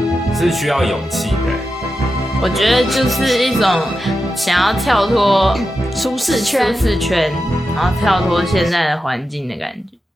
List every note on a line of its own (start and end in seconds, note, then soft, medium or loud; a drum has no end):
0.00 0.16 G#3 soft
0.00 0.16 E4 soft
0.00 1.26 G#4 soft
0.00 1.26 E5 soft
0.00 0.59 G#5 medium
0.10 0.17 E2 soft
0.10 0.19 G#3 soft
0.10 0.19 B3 soft
0.27 0.34 E1 medium
0.27 0.34 E2 medium
0.27 0.44 G#3 medium
0.44 0.51 E2 soft
0.44 0.52 G#3 soft
0.44 0.52 E4 soft
0.61 1.30 E5 medium
0.79 0.86 E2 medium
0.79 0.95 G#3 medium
1.13 1.20 E2 soft
1.13 1.21 G#3 soft
1.13 1.20 B3 soft
1.30 1.37 C2 medium
1.30 1.46 E3 medium
1.30 1.46 G3 medium
1.30 1.55 G3 soft
1.30 1.55 E4 medium
1.30 4.02 G4 soft
1.30 4.02 E5 soft
1.30 2.65 C6 medium
1.30 taiko medium
1.47 1.54 C2 soft
1.47 1.55 E3 soft
1.47 1.55 E4 soft
1.82 1.89 C2 soft
1.82 1.89 E3 medium
1.82 1.89 E4 soft
1.99 2.06 C2 medium
1.99 2.15 E3 soft
1.99 2.15 G3 medium
2.16 2.23 C2 soft
2.16 2.24 E3 soft
2.16 2.24 E4 soft
2.33 2.40 C2 medium
2.33 2.40 C2 soft
2.33 2.41 E3 soft
2.33 2.41 C4 soft
2.50 2.57 C2 medium
2.50 2.67 E3 medium
2.50 2.67 G3 medium
2.67 2.74 C2 soft
2.67 2.75 E3 soft
2.67 2.92 G3 soft
2.67 2.92 E4 medium
2.67 2.75 E4 soft
2.67 4.03 E6 medium
2.84 2.91 C2 soft
2.84 2.92 E3 soft
2.84 2.93 C4 soft
3.01 3.08 C2 medium
3.01 3.09 C2 medium
3.01 3.18 E3 medium
3.01 3.18 G3 soft
3.19 3.26 C2 soft
3.19 3.27 E3 soft
3.19 3.27 E4 soft
3.53 3.60 C2 soft
3.53 3.70 E3 medium
3.53 3.70 G3 soft
3.88 3.95 C2 soft
3.88 3.96 E3 soft
3.88 3.96 C4 soft
4.04 4.12 C2 soft
4.04 4.22 E3 soft
4.04 4.22 G3 soft
4.04 4.30 G3 soft
4.04 4.30 E4 soft
4.04 6.56 G4 soft
4.04 6.57 E5 soft
4.04 6.42 G5 medium
4.22 4.29 C2 soft
4.22 4.30 E3 soft
4.22 4.30 E4 soft
4.56 4.64 C2 soft
4.56 4.63 E3 soft
4.56 4.64 E4 soft
4.73 4.80 C2 soft
4.73 4.81 C2 soft
4.73 4.91 E3 soft
4.73 4.91 G3 soft
4.91 4.98 C2 soft
4.91 4.99 E3 soft
4.91 4.99 E4 soft
5.08 5.15 C2 soft
5.08 5.15 E3 soft
5.08 5.15 C4 soft
5.25 5.32 C2 soft
5.25 5.42 E3 soft
5.25 5.42 G3 soft
5.42 5.49 C2 soft
5.42 5.50 C2 soft
5.42 5.51 E3 soft
5.42 5.67 G3 soft
5.42 5.67 E4 soft
5.42 5.50 E4 soft
5.60 5.67 C2 soft
5.60 5.68 E3 soft
5.60 5.68 C4 soft
5.76 5.83 C2 soft
5.76 5.84 C2 soft
5.76 5.94 E3 soft
5.76 5.94 G3 soft
5.95 6.02 C2 soft
5.95 6.02 E3 soft
5.95 6.02 E4 soft
6.29 6.36 C2 soft
6.29 6.45 E3 soft
6.29 6.46 G3 soft
6.63 6.70 C2 soft
6.63 6.71 E3 soft
6.63 6.71 C4 soft
6.80 6.87 E1 soft
6.80 6.87 E2 soft
6.80 6.97 E3 soft
6.80 6.97 G#3 soft
6.80 7.05 G#3 soft
6.80 7.05 E4 soft
6.80 8.70 G#4 soft
6.80 8.70 E5 soft
6.80 8.14 B5 medium
6.80 taiko medium
6.98 7.05 E2 soft
6.98 7.05 E3 soft
6.98 7.05 E4 soft
7.32 7.39 E2 soft
7.32 7.39 E3 soft
7.32 7.39 E4 soft
7.48 7.55 E1 soft
7.48 7.57 E2 soft
7.48 7.66 E3 soft
7.48 7.66 G#3 soft
7.66 7.73 E2 soft
7.66 7.74 E3 soft
7.66 7.74 E4 soft
7.82 7.90 E1 soft
7.82 7.91 E2 soft
7.82 7.91 E3 soft
7.82 7.91 B3 soft
7.82 taiko soft
8.01 8.08 E2 soft
8.01 8.18 E3 soft
8.01 8.18 G#3 medium
8.17 8.25 E1 soft
8.17 8.25 E2 soft
8.17 8.26 E3 soft
8.17 8.43 G#3 soft
8.17 8.43 E4 soft
8.17 8.26 E4 soft
8.17 8.70 C#6 medium
8.35 8.42 E2 soft
8.35 8.43 E3 soft
8.35 8.43 B3 soft
8.52 8.59 E1 soft
8.52 8.59 E2 soft
8.52 8.69 E3 soft
8.52 8.69 G#3 soft